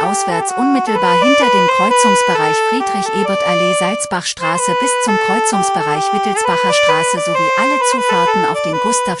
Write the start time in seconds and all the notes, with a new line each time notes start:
0.05 G4
0.31 A4
0.41 G4
0.50 F#4
0.87 A4
0.97 B4
1.23 D5
1.43 B4
1.70 C5
1.91 B4
2.36 A4
2.80 G4
3.06 A4
3.26 D5
4.41 C5
4.54 C5
4.60 B4
5.08 A4
5.53 G4
5.79 A4
5.96 G4
6.34 A4
6.45 B4
6.71 D5
6.91 B4
7.17 D5
7.36 C5
7.81 B4
7.93 C5
7.98 B4
8.09 A4 B4
8.27 A4
8.55 D5
8.73 B4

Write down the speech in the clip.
auswärts unmittelbar hinter dem Kreuzungsbereich Friedrich-Ebert-Allee Salzbachstraße bis zum Kreuzungsbereich Wittelsbacher Straße sowie alle Zufahrten auf den Gustav